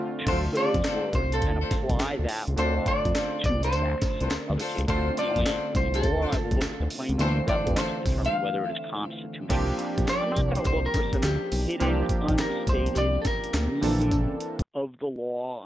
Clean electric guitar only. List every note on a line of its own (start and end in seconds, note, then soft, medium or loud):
0.28 0.36 C5 loud
0.57 1.15 D5 loud
1.15 1.34 C5 loud
1.34 2.26 A4 medium
2.59 2.87 C5 loud
2.88 3.45 D5 loud
3.46 3.63 D5 loud
3.64 4.28 C5 loud
4.28 4.56 A#4 loud
4.90 5.18 C5 loud
5.19 5.76 D5 loud
5.76 5.95 C5 loud
5.95 6.87 A4 medium
7.21 7.47 C5 medium
7.49 7.78 D5 medium
7.78 8.25 C5 medium
8.26 8.70 F5 loud
8.70 8.89 E5 loud
10.09 10.54 D5 loud
10.54 10.66 C5 loud
10.67 10.85 C5 loud
10.86 11.21 A#4 loud
11.25 11.68 G4 medium
12.40 12.66 A#4 medium
12.69 12.98 C5 loud
12.98 13.20 D5 loud
13.22 13.26 A4 medium
13.27 13.80 A#4 medium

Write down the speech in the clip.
to those words and apply that law to the facts of a case. The only, you know, or I will look at the plain meaning of that law to determine whether it is constitutional or not. I'm not going to look for some hidden, unstated meaning of the law.